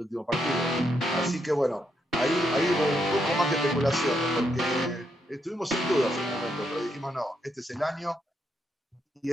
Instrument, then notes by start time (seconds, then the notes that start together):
distorted electric guitar
0.33 E2 B2 E3
0.78 E2 B2
1.01 F2 C3 F3
2.14 E2 B2 E3
2.58 G2 D3 G3
3.26 D3 A3 D4
3.71 E2 B2
3.93 E2 B2 E3
4.38 E2 B2
4.59 F2 C3 F3
5.72 E2 B2 E3
6.17 G2 D3 G3
6.62 G2 D3 G3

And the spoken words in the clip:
último partido. Así que bueno, ahí, ahí hubo un poco más que especulaciones, porque estuvimos en dudas en un momento, pero dijimos no, este es el año y